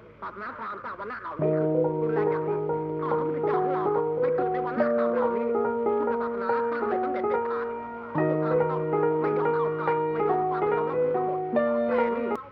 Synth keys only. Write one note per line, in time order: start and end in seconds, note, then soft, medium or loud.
1.39 4.75 D#3 medium
1.39 4.76 D#4 medium
1.43 4.77 F#4 medium
1.43 4.78 A#4 medium
4.77 8.13 A#3 medium
4.77 8.14 A#4 medium
4.81 8.15 D5 medium
4.81 8.16 F5 medium
8.15 11.51 D#3 medium
8.15 11.52 D#4 medium
8.19 11.53 F#4 medium
8.19 11.54 A#4 medium
11.53 12.36 A#3 medium
11.53 12.36 A#4 medium
11.57 12.36 D5 medium
11.57 12.36 F5 medium